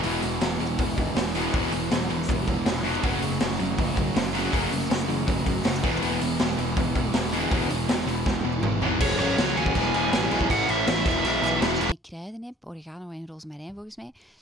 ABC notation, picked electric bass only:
X:1
M:4/4
L:1/8
Q:1/4=161
K:Emix
V:1 name="Picked electric bass" clef=bass
E,,, E,,, E,,, E,,, E,,,2 E,,,2 | E,,, E,,, E,,, E,,, E,,, E,,, ^E,,,2 | F,,, F,,, F,,, F,,, F,,,2 F,,,2 | F,,, F,,, F,,, F,,, F,,, F,,, F,,, E,,, |
E,,, E,,, E,,, E,,, E,,,2 E,,,2 | E,,, E,,, E,,, E,,, E,,, E,,, G,,,2 | F,,, A,,, C,, ^D,, E,,, E,,, A,,, B,,, | A,,, A,,, A,,, E,,, B,,, B,,, E,,, E,,, |]